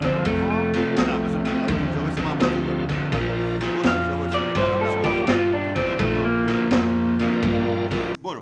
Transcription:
0.02 overdriven electric guitar F2 D3, clean electric guitar C4, kick, snare, ride
0.25 fingered electric bass F1, overdriven electric guitar F2 C3, clean electric guitar A3, kick, ride
0.50 clean electric guitar A3
0.73 overdriven electric guitar F2 C3, tonewheel organ F3 A3 C4 F4 A4, snare, ride
0.96 fingered electric bass C2, overdriven electric guitar F2 C3, snare, ride
1.45 overdriven electric guitar F2 C3, snare, ride
1.68 fingered electric bass D#2, overdriven electric guitar F2 D3, kick, ride
2.17 overdriven electric guitar F2 D3, kick, snare, ride
2.40 fingered electric bass D2, overdriven electric guitar F2 D3, tonewheel organ F3 A3 C4 F4 G4, snare, ride
2.89 overdriven electric guitar F2 D3, kick, snare, ride
3.12 fingered electric bass A#1, overdriven electric guitar A#2 F3, tonewheel organ F3 A#3 D4 F4 A#4, kick, snare, ride
3.61 overdriven electric guitar A#2 F3, snare, ride
3.83 fingered electric bass F2, overdriven electric guitar A#2 F3, clean electric guitar F5, snare, ride
4.32 overdriven electric guitar A#2 F3, clean electric guitar D5, snare, ride
4.55 fingered electric bass G2, overdriven electric guitar A#2 G3, clean electric guitar C5, kick, snare, ride
4.81 clean electric guitar A4
5.02 overdriven electric guitar A#2 G3, tonewheel organ F3 A#3 D4 F4 A#4, clean electric guitar G4, kick, snare, ride
5.27 fingered electric bass G2, overdriven electric guitar A#2 G3, clean electric guitar F4, snare, ride
5.53 clean electric guitar D4
5.75 overdriven electric guitar A#2 G3, clean electric guitar C4, kick, snare, ride
5.99 fingered electric bass A#1, overdriven electric guitar A#2 F3, clean electric guitar A3, kick, ride
6.25 clean electric guitar A#3
6.47 overdriven electric guitar A#2 F3, snare, ride
6.70 fingered electric bass F2, overdriven electric guitar A#2 F3, snare, ride
7.18 overdriven electric guitar A#2 F3, tonewheel organ F3 A#3 D4 F4 A#4, snare, ride
7.42 fingered electric bass G2, overdriven electric guitar A#2 G3, kick, ride
7.90 overdriven electric guitar A#2 G3, tonewheel organ F3 A#3 D4 F4 A#4, kick, snare, ride

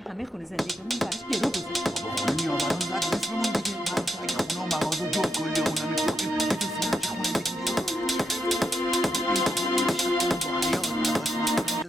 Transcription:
0.59 string section C4, kick, closed hi-hat
0.68 string section F4, closed hi-hat
0.91 closed hi-hat
1.01 kick, closed hi-hat
1.06 string section F5 C6
1.12 closed hi-hat
1.33 closed hi-hat
1.43 kick, closed hi-hat
1.54 closed hi-hat
1.75 closed hi-hat
1.86 kick, closed hi-hat
1.96 closed hi-hat
2.17 closed hi-hat
2.28 kick, closed hi-hat
2.39 closed hi-hat
2.60 closed hi-hat
2.70 kick, closed hi-hat
2.81 closed hi-hat
3.02 closed hi-hat
3.12 kick, closed hi-hat
3.23 closed hi-hat
3.44 closed hi-hat
3.55 kick, closed hi-hat
3.65 closed hi-hat
3.86 closed hi-hat
3.97 string section A#3, kick, closed hi-hat
4.08 closed hi-hat
4.18 string section D#5
4.29 closed hi-hat
4.38 string section D#4, kick, closed hi-hat
4.50 closed hi-hat
4.71 closed hi-hat
4.81 kick, closed hi-hat
4.92 closed hi-hat
5.13 closed hi-hat
5.24 kick, closed hi-hat
5.34 closed hi-hat
5.42 string section A#5
5.55 closed hi-hat
5.66 kick, closed hi-hat
5.76 closed hi-hat
5.98 closed hi-hat
6.08 kick, closed hi-hat
6.19 closed hi-hat
6.40 closed hi-hat
6.50 kick, closed hi-hat
6.61 closed hi-hat
6.82 closed hi-hat
6.93 kick, closed hi-hat
7.03 closed hi-hat
7.24 closed hi-hat
7.35 string section C4, kick, closed hi-hat
7.46 closed hi-hat
7.58 string section F4 C6
7.67 closed hi-hat
7.77 kick, closed hi-hat
7.88 closed hi-hat
8.08 string section F5, closed hi-hat
8.19 kick, closed hi-hat
8.30 closed hi-hat
8.51 closed hi-hat
8.62 kick, closed hi-hat
8.72 closed hi-hat
8.93 closed hi-hat
9.04 kick, closed hi-hat
9.15 closed hi-hat
9.36 closed hi-hat
9.46 kick, closed hi-hat
9.57 closed hi-hat
9.78 closed hi-hat
9.88 kick, closed hi-hat
9.99 closed hi-hat
10.20 closed hi-hat
10.31 kick, closed hi-hat
10.41 closed hi-hat
10.62 closed hi-hat
10.73 string section A#3, kick, closed hi-hat
10.80 string section D#4, closed hi-hat
11.05 closed hi-hat
11.15 kick, closed hi-hat
11.23 string section A#5, closed hi-hat
11.47 closed hi-hat
11.57 string section D#5, kick, closed hi-hat
11.68 closed hi-hat

